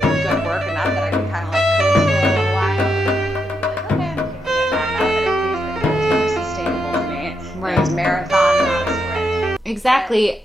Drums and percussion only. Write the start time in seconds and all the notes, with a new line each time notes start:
0.03 frame drum, darbuka dum
0.30 darbuka tek, frame drum
0.85 darbuka tek, frame drum
1.12 darbuka tek, frame drum
1.41 darbuka ka
1.95 frame drum, darbuka dum
2.23 darbuka tek, frame drum
2.78 darbuka tek, frame drum
3.06 darbuka tek, frame drum
3.35 darbuka tek
3.50 darbuka ka
3.63 darbuka tek
3.77 darbuka ka
3.89 frame drum, darbuka dum
4.17 darbuka tek, frame drum
4.72 darbuka tek, frame drum
5.00 darbuka tek, frame drum
5.84 frame drum, darbuka dum
6.11 darbuka tek, frame drum
6.66 darbuka tek, frame drum
6.93 darbuka tek, frame drum
7.76 frame drum, darbuka dum
8.05 darbuka tek, frame drum
8.60 darbuka tek, frame drum
8.87 darbuka tek, frame drum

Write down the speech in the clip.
good work enough that I could kind of like coast for a little while and like then be like, okay, I'm picking it back up at a pace that feels more sustainable to me. Right. You know, it's a marathon, not a sprint. Exactly.